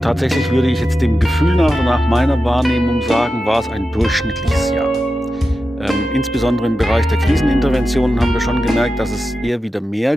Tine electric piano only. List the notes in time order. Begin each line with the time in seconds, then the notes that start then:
Already playing: D#3 C#4 F#4 C5 F5
1.65 D3 C4
1.72 E4 E5
1.78 F4
4.45 A#3 G#4
4.51 C#4 A#4
7.24 G#3 F#4
7.30 B3 G#4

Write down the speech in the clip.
Tatsächlich würde ich jetzt dem Gefühl nach oder nach meiner Wahrnehmung sagen, war es ein durchschnittliches Jahr. Ähm, insbesondere im Bereich der Kriseninterventionen haben wir schon gemerkt, dass es eher wieder mehr